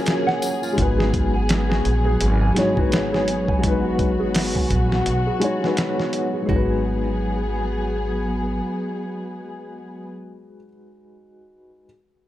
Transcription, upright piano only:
0.00 0.80 F#3 medium
0.00 0.80 C#4 medium
0.00 0.79 F4 medium
0.00 0.79 A#4 medium
0.00 0.79 C#5 loud
0.73 2.50 G#3 medium
0.73 2.52 D#4 medium
0.79 2.53 F#4 medium
0.79 2.55 B4 medium
2.54 2.71 G#3 medium
2.54 2.72 D#4 medium
2.54 2.72 F#4 medium
2.59 2.73 C#5 loud
2.75 2.84 G#3 medium
2.75 2.85 D#4 medium
2.75 2.86 F#4 medium
2.79 2.86 B4 medium
3.59 5.36 G#3 medium
3.59 5.37 D#4 medium
3.65 5.39 F#4 medium
3.65 5.40 B4 medium
5.40 5.56 G#3 medium
5.40 5.57 D#4 medium
5.40 5.58 F#4 medium
5.44 5.59 C#5 loud
5.60 5.70 G#3 medium
5.60 5.71 D#4 medium
5.60 5.71 F#4 medium
5.65 5.72 B4 medium
6.42 10.54 G#3 medium
6.47 10.58 D#4 medium
6.51 10.63 F#4 medium
6.56 10.67 B4 medium

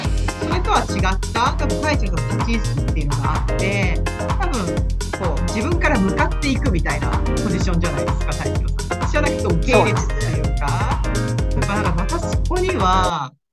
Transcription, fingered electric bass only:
0.05 0.24 F2 loud
0.28 0.38 F1 loud
0.41 0.50 F1 loud
0.52 0.62 F2 medium
0.76 0.86 F1 medium
0.88 0.97 F1 medium
0.99 1.09 F2 loud
1.23 1.33 F1 loud
1.35 1.44 F1 medium
1.46 1.65 F2 medium
1.70 1.80 F1 medium
1.83 1.91 F1 medium
1.94 2.13 A#1 loud
2.17 2.27 A#2 medium
2.30 2.38 A#2 medium
2.41 2.51 A#1 medium
2.64 2.74 A#2 medium
2.77 2.86 A#2 medium
2.88 2.98 A#1 loud
3.12 3.22 A#2 medium
3.25 3.33 A#2 loud
3.35 3.54 A#1 medium
3.59 3.69 A#2 medium
3.72 3.80 A#2 medium
3.82 4.02 F2 loud
4.06 4.16 F1 loud
4.19 4.27 F1 loud
4.30 4.40 F2 medium
4.53 4.63 F1 medium
4.66 4.75 F1 medium
4.77 4.87 F2 loud
5.00 5.11 F1 loud
5.13 5.22 F1 loud
5.24 5.43 F2 medium
5.48 5.58 F1 medium
5.61 5.69 F1 medium
5.71 5.91 D#2 loud
5.95 6.05 A#1 medium
6.08 6.16 A#1 loud
6.19 6.29 D#2 medium
6.42 6.52 A#1 medium
6.55 6.64 A#1 medium
6.66 6.76 D#2 loud
6.90 7.00 A#1 loud
7.03 7.11 A#1 loud
7.13 7.37 D#2 loud
7.37 7.47 A#1 loud
7.50 7.58 A#1 medium
7.61 7.80 F2 loud
7.84 7.94 F1 loud
7.97 8.06 F1 loud
8.08 8.18 F2 medium
8.32 8.42 F1 medium
8.44 8.53 F1 medium
8.55 8.65 F2 loud
8.79 8.89 F1 loud
8.92 9.00 F1 loud
9.02 9.21 F2 medium
9.26 9.36 F1 medium
9.39 9.47 F1 medium
9.50 9.69 A#1 loud
9.74 9.83 A#2 loud
9.86 9.95 A#2 loud
9.97 10.07 A#1 medium
10.21 10.31 A#2 medium
10.33 10.42 A#2 medium
10.44 10.54 A#1 loud
10.68 10.78 A#2 loud
10.80 10.89 A#2 loud
10.91 11.10 A#1 medium
11.15 11.25 A#2 medium
11.28 11.36 A#2 medium
11.38 11.57 F2 loud
11.62 11.72 F1 medium
11.75 11.84 F1 loud
11.86 11.96 F2 medium
12.10 12.20 F1 medium
12.23 12.31 F1 medium
12.33 12.43 F2 loud
12.57 12.67 F1 loud
12.70 12.78 F1 loud
12.80 12.99 F2 medium
13.04 13.11 F1 medium

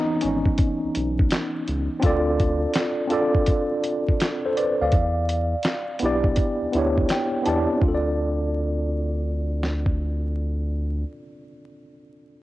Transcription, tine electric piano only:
0.00 2.05 E3 medium
0.00 2.06 B3 medium
0.00 2.00 C4 medium
0.00 0.22 C#4 medium
0.00 2.05 D#4 loud
0.22 1.63 C#4 medium
2.00 2.75 C4 loud
2.00 2.76 D4 medium
2.00 2.77 F4 medium
2.05 2.78 A4 medium
2.05 2.79 D5 loud
3.07 4.11 C4 medium
3.07 4.11 D4 medium
3.07 4.12 F4 medium
3.12 3.84 A4 medium
3.12 3.85 D5 medium
4.45 4.57 A4 medium
4.45 4.57 C5 medium
4.57 4.79 B4 medium
4.57 4.79 D5 medium
4.81 5.15 D5 medium
4.81 5.15 F5 medium
6.00 6.53 B3 medium
6.00 6.54 D4 medium
6.00 6.55 E4 medium
6.04 6.55 G4 medium
6.04 6.56 D5 medium
6.72 7.26 B3 medium
6.72 7.26 D4 medium
6.72 7.27 E4 medium
6.77 7.28 G4 medium
6.77 7.29 C#5 medium
7.11 7.44 G5 medium
7.43 7.72 B3 medium
7.43 7.73 D4 medium
7.43 7.74 E4 medium
7.43 7.79 A5 medium
7.47 7.74 G4 medium
7.47 7.75 D5 medium
7.70 10.92 C4 medium
7.76 10.98 D4 medium
7.82 11.05 F4 medium
7.88 11.11 A4 medium
7.94 11.17 D5 medium

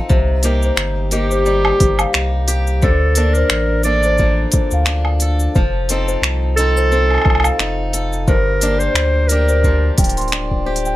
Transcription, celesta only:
0.00 0.10 C5 medium
0.00 0.11 F5 medium
0.10 0.28 C5 loud
0.65 0.78 C5 loud
1.13 1.23 D#5 medium
1.32 1.46 C5 loud
1.81 1.99 C5 medium
2.00 2.14 F5 medium
2.83 3.01 C5 medium
3.37 3.50 C5 loud
3.87 3.96 D5 medium
4.05 4.19 C5 loud
4.55 4.72 C5 medium
4.74 4.87 F5 medium
5.55 5.73 C5 medium
6.08 6.22 C5 loud
6.58 6.68 D#5 medium
6.77 6.91 C5 loud
7.26 7.44 C5 medium
7.44 7.58 F5 medium
8.28 8.46 C5 loud
8.81 8.95 C5 loud
9.30 9.41 D5 medium
9.50 9.64 C5 loud
9.99 10.17 G5 medium
10.17 10.32 C6 medium
10.65 10.84 C5 medium
10.86 10.95 G5 loud

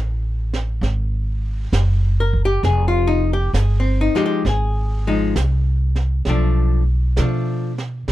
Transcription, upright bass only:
0.00 0.80 A1 medium
0.81 1.70 G#1 medium
1.72 2.61 F#1 medium
2.63 3.51 F1 medium
3.53 4.11 G1 medium
4.15 muted upright bass stroke soft
4.45 5.33 G#1 loud
5.36 6.24 C2 medium
6.26 7.14 B1 medium
7.18 8.06 B2 medium
8.08 8.11 A#2 medium

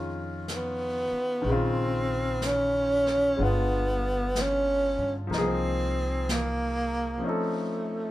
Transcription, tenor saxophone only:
0.56 1.53 B3 medium
1.52 2.48 C4 medium
2.47 3.45 C#4 medium
3.43 4.42 B3 medium
4.41 5.16 C#4 medium
5.37 6.33 C4 medium
6.31 7.30 A#3 medium
7.29 8.11 A3 medium

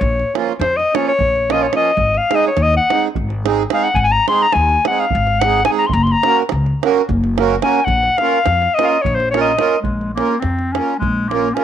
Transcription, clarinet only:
0.00 0.34 C#5 medium
0.59 0.78 C5 medium
0.76 0.96 D#5 medium
0.95 1.07 C#5 medium
1.08 1.53 C#5 medium
1.52 1.64 D#5 medium
1.62 1.75 C#5 medium
1.76 2.19 D#5 medium
2.17 2.37 F5 medium
2.35 2.47 D#5 medium
2.47 2.64 C#5 medium
2.62 2.76 D#5 medium
2.77 3.03 F#5 medium
3.74 3.85 F5 medium
3.83 3.96 F#5 medium
3.95 4.05 F#5 medium
3.95 3.99 G#5 medium
4.04 4.13 G#5 loud
4.12 4.28 A#5 medium
4.28 4.44 C6 medium
4.42 4.55 A#5 medium
4.53 4.87 G#5 medium
4.87 5.01 F#5 medium
5.00 5.41 F5 medium
5.40 5.65 F#5 medium
5.65 5.71 G#5 medium
5.78 5.88 A#5 medium
5.87 5.95 C6 medium
5.93 6.05 A#5 medium
6.03 6.13 C6 medium
6.12 6.37 A#5 medium
7.63 7.86 G#5 medium
7.85 8.19 F#5 medium
8.18 8.76 F5 loud
8.74 8.86 D#5 medium
8.84 9.03 D#5 medium
8.84 8.89 F5 medium
9.01 9.16 C#5 medium
9.15 9.30 C5 medium
9.31 9.41 C#5 medium
9.41 9.79 D#5 medium
9.82 10.13 G#3 medium
10.14 10.41 A#3 medium
10.39 10.74 C4 medium
10.73 10.98 C#4 medium
10.99 11.30 G#3 medium
11.29 11.56 A#3 medium
11.54 11.63 C#4 medium

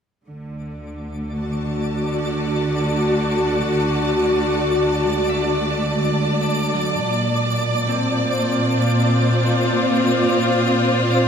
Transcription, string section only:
0.28 7.03 D3 medium
1.33 7.04 F#4 medium
1.38 9.74 A5 soft
2.16 11.27 D5 soft
7.03 11.27 A#2 medium
7.83 11.27 C4 medium
8.24 11.27 C5 medium
8.32 11.27 F4 medium

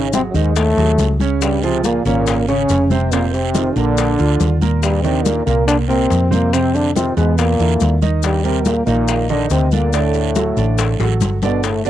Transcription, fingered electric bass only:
0.00 0.29 G#1 medium
0.34 0.74 D#2 medium
0.77 0.97 D#2 medium
0.98 1.99 C#2 medium
2.05 2.65 G#1 medium
2.70 3.70 F1 medium
3.76 4.16 A#1 medium
4.19 4.39 D2 medium
4.40 5.41 D#2 medium
5.47 6.07 C2 medium
6.11 7.11 F2 medium
7.17 7.57 E2 medium
7.59 7.79 E2 medium
7.81 8.81 D#2 medium
8.87 9.47 A#1 medium
9.50 10.51 D2 medium
10.57 10.97 A1 medium
10.99 11.20 A1 medium
11.20 11.89 G1 medium

